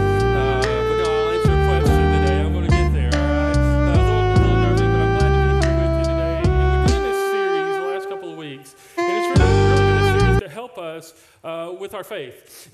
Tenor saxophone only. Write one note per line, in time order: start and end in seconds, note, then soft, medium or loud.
0.00 0.67 G4 medium
0.65 1.50 A4 medium
1.48 1.79 G4 medium
1.80 1.90 A4 medium
1.88 2.43 G4 medium
2.72 2.88 F4 medium
3.13 3.98 D4 medium
3.96 4.79 F#4 medium
4.78 5.63 G4 medium
5.61 6.41 E4 medium
6.40 6.48 F4 medium
6.47 6.89 F#4 medium
6.88 8.54 G4 medium
8.98 9.35 F4 medium
9.40 10.39 G4 loud